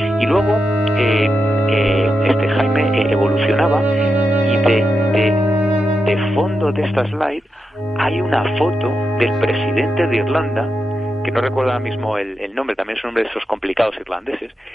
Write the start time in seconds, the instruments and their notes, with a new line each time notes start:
Already playing: bass clarinet G#2, tenor saxophone G#3, alto saxophone E4, clarinet E5
0.36 alto saxophone D#4
1.20 alto saxophone C#4
2.54 alto saxophone C4
3.02 bass clarinet G#2, alto saxophone C#4, clarinet D#5
4.03 tenor saxophone G3
5.11 alto saxophone D#4
7.72 bass clarinet G#2, tenor saxophone C4, alto saxophone G#4, clarinet D#5